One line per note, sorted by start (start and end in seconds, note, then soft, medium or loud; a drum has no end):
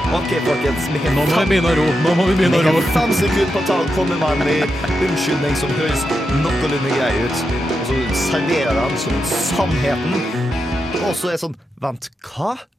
0.04 0.22 E2 medium
0.04 0.22 E2 loud
0.04 0.23 B2 medium
0.04 0.24 B3 loud
0.04 0.24 D4 medium
0.04 0.24 F#4 medium
0.04 0.24 G4 loud
0.04 kick loud
0.04 ride loud
0.24 0.43 E2 medium
0.24 0.43 B2 medium
0.24 0.44 B3 medium
0.24 0.44 D4 medium
0.24 0.44 F#4 medium
0.24 0.45 G4 medium
0.24 0.44 B5 loud
0.24 ride medium
0.37 snare soft
0.45 0.64 E2 medium
0.45 0.62 B2 loud
0.45 0.64 C#3 medium
0.45 0.64 B3 medium
0.45 0.64 D4 medium
0.45 0.65 F#4 medium
0.45 0.65 G4 loud
0.45 0.64 D6 loud
0.45 snare loud
0.45 ride loud
0.65 0.83 E2 medium
0.65 0.74 E2 loud
0.65 0.84 B2 medium
0.65 0.82 B3 medium
0.65 0.82 D4 medium
0.65 0.84 F#4 medium
0.65 0.84 G4 medium
0.65 0.85 B5 loud
0.65 kick medium
0.65 ride medium
0.75 0.92 E2 medium
0.83 1.04 E2 medium
0.83 1.04 C#3 medium
0.83 1.03 B3 medium
0.83 1.03 D4 medium
0.83 1.04 F#4 medium
0.83 1.04 G4 medium
0.83 ride loud
1.06 1.24 E2 medium
1.06 1.15 B2 loud
1.06 1.24 C#3 medium
1.06 1.24 B3 medium
1.06 1.24 D4 medium
1.06 1.24 F#4 medium
1.06 1.25 G4 medium
1.06 1.27 B5 medium
1.06 kick medium
1.06 ride medium
1.15 1.33 E2 medium
1.25 1.44 E2 medium
1.25 1.44 B2 medium
1.25 1.42 B3 loud
1.25 1.44 D4 medium
1.25 1.44 F#4 medium
1.25 1.44 G4 loud
1.25 1.66 D6 loud
1.25 snare loud
1.25 ride loud
1.44 1.64 E2 medium
1.44 1.64 B2 medium
1.44 1.64 B3 medium
1.44 1.65 D4 medium
1.44 1.63 F#4 medium
1.44 1.65 G4 medium
1.44 kick medium
1.44 ride medium
1.64 1.84 B2 medium
1.64 2.01 B2 loud
1.64 1.84 F#3 medium
1.64 1.84 C#4 loud
1.64 1.84 D#4 medium
1.64 1.84 F#4 medium
1.64 1.85 A4 loud
1.64 kick loud
1.64 ride loud
1.70 1.90 B5 medium
1.85 2.04 B2 medium
1.85 2.04 F#3 medium
1.85 2.03 C#4 medium
1.85 2.03 D#4 medium
1.85 2.04 F#4 medium
1.85 2.05 A4 medium
1.85 ride medium
1.90 2.08 A5 loud
1.99 snare soft
2.04 2.15 A2 loud
2.04 2.24 B2 medium
2.04 2.25 G#3 medium
2.04 2.24 C#4 medium
2.04 2.24 D#4 medium
2.04 2.24 F#4 medium
2.04 2.25 A4 loud
2.04 snare loud
2.04 ride loud
2.10 2.28 B5 loud
2.25 2.45 B2 medium
2.25 2.35 B2 loud
2.25 2.45 F#3 medium
2.25 2.45 C#4 medium
2.25 2.45 D#4 medium
2.25 2.45 F#4 medium
2.25 2.46 A4 medium
2.25 kick medium
2.25 ride medium
2.37 2.54 B2 medium
2.46 2.65 B2 medium
2.46 2.65 G#3 medium
2.46 2.66 C#4 medium
2.46 2.66 D#4 medium
2.46 2.65 F#4 medium
2.46 2.66 G#4 medium
2.46 high tom medium
2.67 2.85 C#2 medium
2.67 2.85 B2 medium
2.67 2.85 G#3 medium
2.67 2.84 C#4 medium
2.67 2.84 D#4 medium
2.67 2.84 F#4 medium
2.67 2.85 A4 medium
2.67 2.87 B5 medium
2.67 mid tom medium
2.79 snare medium
2.85 3.05 D#2 medium
2.85 3.05 B2 medium
2.85 3.06 F#3 medium
2.85 3.04 C#4 loud
2.85 3.04 D#4 medium
2.85 3.05 F#4 medium
2.85 3.05 A4 loud
2.85 3.27 D6 loud
2.85 kick medium
3.05 3.25 F#2 medium
3.05 3.25 B2 medium
3.05 3.25 F#3 medium
3.05 3.22 C#4 medium
3.05 3.25 D#4 medium
3.05 3.25 F#4 medium
3.05 3.26 A4 medium
3.09 snare loud
3.17 floor tom medium
3.23 3.45 F#2 medium
3.23 3.45 C#3 medium
3.23 3.44 C#4 medium
3.23 3.45 E4 medium
3.23 3.44 G#4 medium
3.23 3.45 A#4 loud
3.28 3.45 F#2 loud
3.28 3.48 A5 medium
3.28 kick loud
3.28 splash medium
3.28 crash loud
3.46 3.66 F#2 medium
3.46 3.66 C#3 medium
3.46 3.65 C#4 medium
3.46 3.64 E4 medium
3.46 3.65 G#4 medium
3.46 3.66 A#4 medium
3.46 3.68 A5 medium
3.46 ride medium
3.59 snare soft
3.65 3.86 F#2 medium
3.65 3.85 C#3 loud
3.65 3.86 D#3 medium
3.65 3.85 C#4 medium
3.65 3.85 E4 medium
3.65 3.86 G#4 medium
3.65 3.86 A#4 loud
3.65 snare loud
3.65 ride medium
3.69 3.88 F#5 medium
3.87 4.06 F#2 medium
3.87 3.97 F#2 loud
3.87 4.06 C#3 medium
3.87 4.03 C#4 medium
3.87 4.04 E4 medium
3.87 4.03 G#4 medium
3.87 4.04 A#4 medium
3.87 kick medium
3.87 ride medium
3.99 4.16 F#2 medium
4.04 4.26 F#2 medium
4.04 4.25 C#4 medium
4.04 4.26 E4 medium
4.04 4.25 G#4 medium
4.04 4.25 A#4 loud
4.04 ride loud
4.09 4.26 D#3 medium
4.26 4.46 F#2 medium
4.26 4.37 C#3 medium
4.26 4.47 D#3 medium
4.26 4.45 C#4 medium
4.26 4.45 E4 medium
4.26 4.45 G#4 medium
4.26 4.47 A#4 medium
4.26 kick medium
4.26 ride medium
4.31 4.69 C#6 loud
4.39 4.55 F#2 medium
4.46 4.67 F#2 medium
4.46 4.67 C#3 loud
4.46 4.66 C#4 medium
4.46 4.66 E4 medium
4.46 4.66 G#4 medium
4.46 4.67 C#5 loud
4.46 snare loud
4.46 ride loud
4.68 4.86 F#2 medium
4.68 4.87 C#3 medium
4.68 4.86 C#4 medium
4.68 4.87 E4 medium
4.68 4.88 G#4 medium
4.68 4.88 A#4 medium
4.68 kick medium
4.68 ride medium
4.88 5.23 F#2 loud
4.88 5.07 F#2 medium
4.88 5.07 C#3 loud
4.88 5.07 C#4 loud
4.88 5.07 E4 medium
4.88 5.07 G#4 medium
4.88 5.08 A#4 loud
4.88 5.09 C#6 loud
4.88 kick loud
4.88 ride medium
5.08 5.27 F#2 medium
5.08 5.27 C#3 medium
5.08 5.27 C#4 medium
5.08 5.27 E4 medium
5.08 5.27 G#4 medium
5.08 5.27 A#4 medium
5.08 5.29 G#5 medium
5.08 ride medium
5.21 snare soft
5.28 5.38 E2 loud
5.28 5.47 F#2 medium
5.28 5.47 D#3 medium
5.28 5.47 C#4 loud
5.28 5.47 E4 medium
5.28 5.47 G#4 medium
5.28 5.47 A#4 loud
5.28 snare loud
5.28 ride loud
5.32 5.50 F#5 medium
5.48 5.58 F#2 loud
5.48 5.67 F#2 medium
5.48 5.67 C#3 medium
5.48 5.67 C#4 medium
5.48 5.67 E4 medium
5.48 5.68 G#4 medium
5.48 5.68 A#4 medium
5.48 5.70 G#5 medium
5.48 kick medium
5.48 ride medium
5.61 5.77 F#3 medium
5.69 5.87 F#2 medium
5.69 5.87 D#3 loud
5.69 5.87 C#4 medium
5.69 5.87 E4 medium
5.69 5.87 G#4 medium
5.69 5.88 A#4 medium
5.69 5.89 F#5 medium
5.69 ride loud
5.88 6.07 F#2 medium
5.88 5.98 C#3 medium
5.88 6.07 D#3 medium
5.88 6.07 C#4 medium
5.88 6.08 E4 medium
5.88 6.07 G#4 medium
5.88 6.08 A#4 medium
5.88 6.48 E5 medium
5.88 kick medium
5.88 ride medium
6.08 6.27 F#2 medium
6.08 6.18 A#2 loud
6.08 6.27 C#3 loud
6.08 6.28 C#4 loud
6.08 6.28 E4 medium
6.08 6.29 G#4 medium
6.08 6.29 A#4 loud
6.08 snare loud
6.08 ride loud
6.29 6.47 F#2 medium
6.29 6.47 C#3 medium
6.29 6.38 C#3 medium
6.29 6.45 C#4 medium
6.29 6.48 E4 medium
6.29 6.49 G#4 medium
6.29 6.48 C#5 medium
6.29 kick medium
6.29 ride medium
6.46 6.67 B2 medium
6.46 6.66 B2 loud
6.46 6.67 F#3 loud
6.46 6.67 C#4 loud
6.46 6.67 D#4 loud
6.46 6.67 F#4 loud
6.46 6.67 A4 loud
6.46 kick loud
6.46 ride loud
6.68 6.87 B2 medium
6.68 6.87 F#3 medium
6.68 6.87 C#4 medium
6.68 6.87 D#4 medium
6.68 6.88 F#4 medium
6.68 6.88 G#4 loud
6.68 ride medium
6.88 7.07 F#2 loud
6.88 7.07 B2 medium
6.88 7.08 G#3 loud
6.88 7.07 C#4 loud
6.88 7.07 D#4 loud
6.88 7.07 F#4 loud
6.88 7.08 A4 loud
6.88 snare loud
6.88 ride loud
7.08 7.27 B2 medium
7.08 7.18 B2 loud
7.08 7.28 F#3 medium
7.08 7.28 C#4 medium
7.08 7.28 D#4 medium
7.08 7.28 F#4 medium
7.08 7.28 G#4 loud
7.08 kick medium
7.08 ride medium
7.19 7.28 F#2 medium
7.29 7.47 E2 medium
7.29 7.46 E2 loud
7.29 7.47 B2 loud
7.29 7.49 B3 medium
7.29 7.48 D4 medium
7.29 7.49 F#4 medium
7.29 7.49 G#4 loud
7.29 ride loud
7.49 7.67 E2 medium
7.49 7.58 B2 loud
7.49 7.68 C#3 medium
7.49 7.69 B3 medium
7.49 7.69 D4 medium
7.49 7.69 F#4 medium
7.49 7.69 G#4 medium
7.49 kick medium
7.49 ride medium
7.60 7.77 E2 medium
7.69 7.87 E2 medium
7.69 7.88 B2 loud
7.69 7.89 B3 loud
7.69 7.89 D4 loud
7.69 7.89 F#4 loud
7.69 7.90 G#4 loud
7.69 snare loud
7.69 ride loud
7.89 8.08 E2 medium
7.89 8.08 B2 medium
7.89 8.09 B3 medium
7.89 8.09 D4 medium
7.89 8.10 F#4 medium
7.89 8.09 G#4 medium
7.89 8.10 B5 loud
7.89 kick medium
7.89 ride medium
8.09 8.44 F#2 loud
8.09 8.28 F#2 medium
8.09 8.29 C#3 loud
8.09 8.29 A#3 loud
8.09 8.28 C#4 medium
8.09 8.29 E4 loud
8.09 8.30 G#4 loud
8.09 8.30 D6 loud
8.09 kick loud
8.09 ride loud
8.29 8.48 F#2 medium
8.29 8.48 C#3 medium
8.29 8.48 A#3 medium
8.29 8.48 C#4 medium
8.29 8.49 E4 medium
8.29 8.48 G#4 medium
8.29 8.51 A5 medium
8.29 ride medium
8.49 8.59 E2 loud
8.49 8.67 F#2 medium
8.49 8.68 D#3 medium
8.49 8.68 A#3 loud
8.49 8.69 C#4 medium
8.49 8.69 E4 medium
8.49 8.69 G#4 loud
8.49 8.71 D6 loud
8.49 snare loud
8.49 ride loud
8.68 8.87 F#2 medium
8.68 8.79 F#2 loud
8.68 8.88 C#3 medium
8.68 8.88 A#3 medium
8.68 8.88 C#4 medium
8.68 8.88 E4 medium
8.68 8.90 C#6 loud
8.68 kick medium
8.68 ride medium
8.81 8.98 F#3 medium
8.88 9.07 F#2 medium
8.88 9.07 D#3 loud
8.88 9.09 A#3 medium
8.88 9.09 C#4 medium
8.88 9.09 E4 medium
8.88 9.09 G#4 medium
8.88 ride loud
9.09 9.28 F#2 medium
9.09 9.19 C#3 medium
9.09 9.28 D#3 medium
9.09 9.29 A#3 medium
9.09 9.29 C#4 medium
9.09 9.29 E4 medium
9.09 9.29 G#4 loud
9.09 kick medium
9.09 ride medium
9.30 9.48 F#2 medium
9.30 9.39 A#2 loud
9.30 9.48 C#3 medium
9.30 9.49 A#3 loud
9.30 9.50 C#4 loud
9.30 9.50 E4 loud
9.30 9.50 G#4 loud
9.30 snare loud
9.30 ride loud
9.49 9.68 F#2 medium
9.49 9.60 A#2 medium
9.49 9.68 C#3 medium
9.49 9.69 A#3 medium
9.49 9.70 C#4 medium
9.49 9.70 E4 medium
9.49 9.70 G#4 loud
9.49 high tom medium
9.60 floor tom medium
9.71 10.10 B2 medium
9.71 10.08 B2 medium
9.71 10.11 B3 medium
9.71 9.89 C#4 loud
9.71 9.90 D#4 medium
9.71 9.90 F#4 medium
9.71 9.91 A4 loud
9.71 kick loud
9.71 crash medium
9.90 10.09 C#4 medium
9.90 10.10 D#4 medium
9.90 10.10 F#4 medium
9.90 10.10 G#4 medium
10.11 10.30 A2 medium
10.11 10.31 A2 medium
10.11 10.31 A3 medium
10.11 10.30 C#4 loud
10.11 10.30 D#4 medium
10.11 10.31 F#4 loud
10.11 10.31 G#4 loud
10.11 snare loud
10.11 open hi-hat medium
10.31 10.48 B2 medium
10.31 10.51 B2 medium
10.31 10.48 C#4 medium
10.31 10.49 D#4 medium
10.31 10.48 F#4 medium
10.31 10.49 A4 medium
10.49 10.89 E2 medium
10.49 10.91 E3 medium
10.49 10.69 C#4 medium
10.49 10.70 D#4 medium
10.49 10.69 F#4 medium
10.49 10.70 A4 medium
10.49 kick medium
10.49 open hi-hat medium
10.53 10.92 E4 loud
10.70 10.89 C#4 medium
10.70 10.89 D#4 medium
10.70 10.90 F#4 medium
10.70 10.90 B4 medium
10.70 kick medium
10.90 11.11 F2 medium
10.90 11.11 F3 medium
10.90 11.09 C#4 loud
10.90 11.09 D#4 loud
10.90 11.12 F4 medium
10.90 11.10 F#4 loud
10.90 11.10 G#4 loud
10.90 snare loud
10.90 open hi-hat medium
11.10 11.30 C#4 medium
11.10 11.30 D#4 medium
11.10 11.30 F#4 medium
11.10 11.30 A4 medium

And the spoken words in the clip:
OK, folkens. Vi har Nå må vi begynne å ro. Nå må vi begynne å vi ro. har fem sekunder på å ta og komme med en eh, unnskyldning som høres noenlunde grei ut, og så serverer jeg den som en sannheten, og så er det sånn Vent, hva?